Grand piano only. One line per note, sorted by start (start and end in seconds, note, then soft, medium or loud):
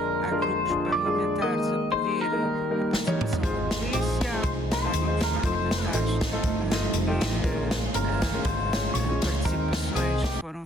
0.00 0.20 G#3 medium
0.00 0.21 D4 medium
0.00 0.21 F4 medium
0.00 0.21 A#4 medium
0.31 0.57 G#3 medium
0.31 0.57 D4 medium
0.31 0.57 F4 medium
0.31 0.57 A#4 medium
0.70 0.93 G#3 medium
0.70 0.93 D4 medium
0.70 0.93 F4 medium
0.70 0.93 G#4 medium
1.05 1.31 G#3 medium
1.05 1.32 D4 medium
1.05 1.32 F4 medium
1.05 1.32 G#4 medium
1.42 2.17 D#3 medium
1.42 1.78 G#3 medium
1.42 1.78 A#3 medium
1.42 1.79 D#4 medium
1.42 1.79 A#4 medium
1.91 2.20 G#3 medium
1.91 2.21 A#3 medium
1.91 2.21 D#4 medium
1.91 2.21 C5 medium
2.32 2.43 G#3 medium
2.32 2.43 A#3 medium
2.32 2.43 D#4 medium
2.32 2.43 A#4 medium
2.43 3.17 D#3 medium
2.70 2.93 G3 medium
2.70 2.94 A#3 medium
2.70 2.94 D#4 medium
2.70 2.94 A#4 medium
3.06 3.32 G3 medium
3.06 3.32 A#3 medium
3.06 3.32 D#4 medium
3.06 3.33 C#5 medium
3.43 4.17 G#2 medium
3.43 3.79 G#3 medium
3.43 3.79 D#4 medium
3.43 3.79 F4 medium
3.43 3.79 C5 medium
3.93 4.22 G#3 medium
3.93 4.22 D#4 medium
3.93 4.22 F4 medium
3.93 4.22 C5 medium
4.32 4.58 G#3 medium
4.32 4.58 D#4 medium
4.32 4.58 F4 medium
4.32 4.59 C5 medium
4.72 4.94 G#3 medium
4.72 4.94 D#4 medium
4.72 4.94 F4 medium
4.72 4.95 A#4 medium
5.07 5.33 G#3 medium
5.07 5.33 D#4 medium
5.07 5.33 F4 medium
5.07 5.33 C5 medium
5.43 5.80 A3 medium
5.43 5.80 D#4 medium
5.43 5.80 F4 medium
5.43 5.80 C5 medium
5.93 6.22 A3 medium
5.93 6.22 D#4 medium
5.93 6.22 F4 medium
5.93 6.23 C5 medium
6.32 6.58 A3 medium
6.32 6.58 D#4 medium
6.32 6.58 F4 medium
6.32 6.58 A4 medium
6.71 6.94 A3 medium
6.71 6.94 D#4 medium
6.71 6.95 F4 medium
6.71 6.95 D#5 medium
7.07 7.33 A3 medium
7.07 7.33 D#4 medium
7.07 7.33 F4 medium
7.07 7.34 G4 medium
7.43 8.18 A#2 medium
7.43 7.80 G#3 medium
7.43 7.80 C#4 medium
7.43 7.80 F4 medium
7.43 7.80 A#4 medium
7.94 8.23 G#3 medium
7.94 8.23 C#4 medium
7.94 8.23 F4 medium
7.94 8.23 A#4 medium
8.33 8.45 G#3 medium
8.33 8.45 C#4 medium
8.33 8.45 F4 medium
8.33 8.45 A#4 medium
8.46 9.20 G#2 medium
8.73 8.95 G#3 medium
8.73 8.96 C#4 medium
8.73 8.96 F4 medium
8.73 8.96 C#5 medium
9.09 9.34 G#3 medium
9.09 9.34 C#4 medium
9.09 9.35 F4 medium
9.09 9.35 D#5 medium
9.45 10.19 D#3 medium
9.45 9.81 G#3 medium
9.45 9.81 C4 medium
9.45 9.81 D#4 medium
9.45 9.81 C5 medium
9.96 10.24 G#3 medium
9.96 10.24 C4 medium
9.96 10.24 D#4 medium
9.96 10.24 C5 medium
10.34 10.41 G#3 medium
10.34 10.41 C4 medium
10.34 10.41 D#4 medium
10.34 10.41 G4 medium